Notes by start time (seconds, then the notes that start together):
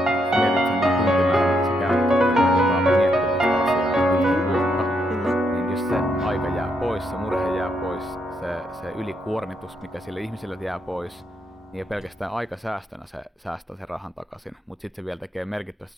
Already playing: C#4 F#4
0.06 F5
0.32 A#3 C#4 F#4 F#5
0.57 F5
0.82 F#2 D#5
1.07 C#5
1.34 C#4 F4 G#4
1.89 B3 C#4 F4
2.10 C#5
2.21 B4
2.36 F#2 A#4
2.59 B4
2.86 C#4 F#4 C#5
3.13 D#5
3.40 A#3 C#4 F#4 F5
3.67 D#5
3.94 F#2 C#5
4.24 B4
4.54 D4 F#4
5.24 B3 D4 F#4
5.90 F#1 C#2 F#4
7.30 F#4 A#4 C#5